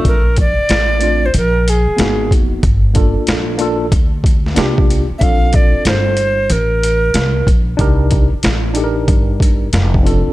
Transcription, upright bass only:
X:1
M:4/4
L:1/16
Q:"Swing 16ths" 1/4=93
K:Gm
V:1 name="Upright bass" clef=bass
B,,,3 z A,,,4 B,,,3 z _A,,,2 F,,,2 | G,,,3 z B,,,4 D,,4 C,,3 z | B,,,3 z G,,,4 A,,,4 C,,2 B,,,2 | C,,3 z A,,,4 G,,,4 F,,,3 z |]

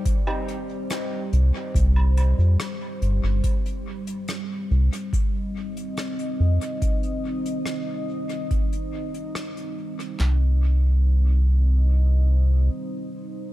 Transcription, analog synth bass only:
X:1
M:4/4
L:1/16
Q:1/4=71
K:Cm
V:1 name="Analog synth bass" clef=bass
z6 C,, z C,,3 F,, z2 G,,, G,,, | z6 C,, z6 z F,, z | z16 | C,,12 z4 |]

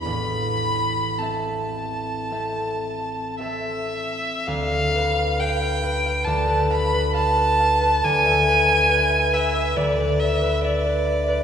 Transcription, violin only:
X:1
M:4/4
L:1/8
Q:1/4=67
K:Am
V:1 name="Violin"
b2 a4 e2 | f2 g2 a b a2 | ^g3 e d e d2 |]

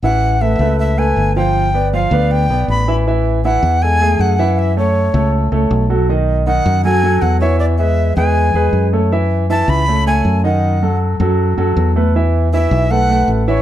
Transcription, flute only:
X:1
M:4/4
L:1/16
Q:1/4=158
K:A
V:1 name="Flute"
f4 e4 e2 g4 =g2- | =g4 =f4 g4 b3 z | z4 f4 g4 f4 | e2 c6 z8 |
z4 f4 g4 f2 c2 | d2 e4 g8 z2 | z4 a2 b4 g4 f2- | f4 z12 |
z4 e4 f4 z2 c2 |]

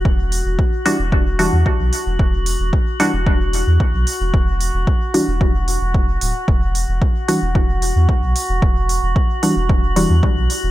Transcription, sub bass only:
X:1
M:4/4
L:1/16
Q:1/4=112
K:Em
V:1 name="Sub bass" clef=bass
E,,,3 E,,, z3 E,,,4 E,, z B,,, z E,,, | E,,,3 E,,, z3 E,,,4 E,, z B,,, z E,,, | E,,,3 E,,, z3 E,,,4 E,,,3 D,,, z | E,,,3 E,,, z3 E,,,4 E,, z B,,, z E,,, |
E,,,3 E,,, z3 E,,,4 E,, z B,,, z E,,, |]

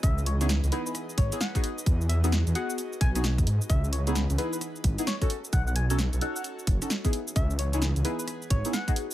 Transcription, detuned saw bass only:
X:1
M:4/4
L:1/16
Q:"Swing 16ths" 1/4=131
K:C#m
V:1 name="Detuned saw bass" clef=bass
C,,4- C,, C,, z4 G,,, z4 z | E,,4- E,, E,, z4 B,,,3 E,, G,, z | C,,4- C,, C,, z4 G,,, z4 z | B,,,4- B,,, B,,, z4 F,,, z4 z |
C,,4- C,, C,, z4 G,,, z4 z |]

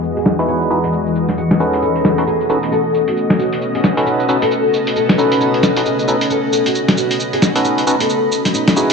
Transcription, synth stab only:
X:1
M:4/4
L:1/16
Q:"Swing 16ths" 1/4=134
K:Bmix
V:1 name="Synth stab"
z3 [DEFGB]3 [DEFGB] z6 z [CDFAB]2- | [CDFAB]3 [CDFAB] z2 [CDFAB] z8 z | z3 [CDFAB]3 [CDFAB] z6 z [CDFAB]2- | [CDFAB]3 [CDFAB] z2 [CDFAB] z8 z |
z3 [CDFAB]3 [CDFAB] z6 z [DEFGB]2 |]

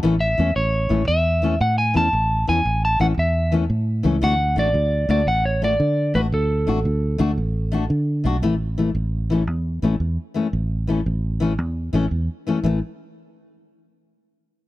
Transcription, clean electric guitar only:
X:1
M:12/8
L:1/8
Q:3/8=114
K:A
V:1 name="Clean electric guitar"
z e2 c3 e3 f g a- | a2 g2 a f e2 z4 | f2 d3 d f c d3 B | A8- A2 z2 |
z12 | z12 | z12 |]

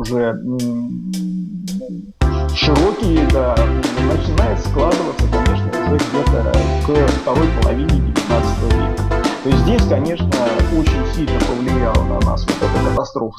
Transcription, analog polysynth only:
X:1
M:4/4
L:1/16
Q:1/4=111
K:Ddor
V:1 name="Analog polysynth"
z16 | [CEFG]2 z [CEFG]2 z2 [CEFG]2 z [CEFG]2 z [CEFG]2 z | [B,EFA]2 z [B,EFB]2 z2 [B,EFA]2 z [B,EFA]2 z [B,EFB]2 z | [CEFG]2 z [CEFA]2 z [CEF^FG]4 z3 [CE=FG]2 z |
[B,EFA]2 z [B,EFA]2 z [_B,=B,EFG]4 z3 [B,EFA]2 z | [CEGA]2 z [CEGB]2 z [CEGc]4 z3 [CEGA] [CEGB]2 |]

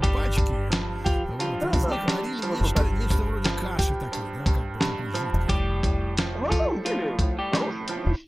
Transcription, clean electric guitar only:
X:1
M:4/4
L:1/16
Q:"Swing 16ths" 1/4=88
K:Fmix
V:1 name="Clean electric guitar"
[G,G]4 z2 [F,F] z [F,F]3 [G,G]2 z3 | z16 | [G,G]4 z2 [F,F] z [F,F]3 [G,G]2 z3 |]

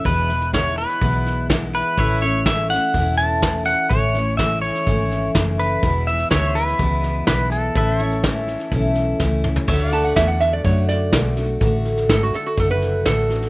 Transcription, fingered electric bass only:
X:1
M:4/4
L:1/8
Q:1/4=124
K:A
V:1 name="Fingered electric bass" clef=bass
E,,,4 B,,,4 | A,,,4 E,,,4 | A,,,4 G,,,2 F,,,2 | E,,,2 D,,2 C,,2 B,,,2 |
A,,,4 B,,,2 C,,2 | D,,2 E,,2 F,,2 B,,,2 | A,,,2 G,,, z F,,,2 A,,,2 |]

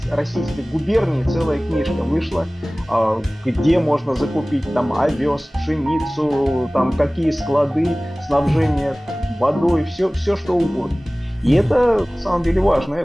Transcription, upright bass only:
X:1
M:4/4
L:1/8
Q:"Swing" 1/4=130
K:Ebmix
V:1 name="Upright bass" clef=bass
B,,,2 =D,,2 C,,2 D,,2 | E,,2 F,,2 G,,2 A,,2 | B,,2 G,,2 F,,2 =D,, z | E,,2 D,,2 F,,2 E,,2 |
A,,2 _G,,2 E,,2 A,,2 | G,,2 F,, z E,,2 D,,2 | B,,,2 A,,,2 G,,,2 F,,, z |]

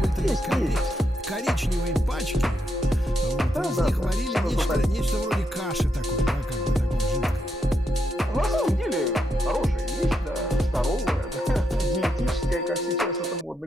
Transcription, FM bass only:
X:1
M:4/4
L:1/16
Q:"Swing 16ths" 1/4=125
K:Fm
V:1 name="FM bass" clef=bass
F,,, F,,,2 z2 F,,,2 z6 E,,,3 | F,,,3 F,,,4 F,,,2 E,,,3 F,, z2 F,,,- | F,,, F,,,2 z2 F,,,2 F,,,2 F,,,2 z4 z | F,,,3 F,,,4 F,,,2 E,,,3 F,, z2 F,,,- |
F,,, F,,,2 z2 F,,,2 z6 E,,,3 | F,,,3 F,,,4 F,,,2 E,,,3 F,, z2 F,,,- | F,,, F,,,2 z2 F,,,2 F,,, z8 |]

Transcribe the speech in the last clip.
были такие есть, кори... есть. коричневые пачки, вот, да, из да, них да, варили нечто, нечто вроде каши такой, да, как бы такой жидкой. На самом деле хорошая вещь, да, здоровая, да, диетическая, как сейчас это модно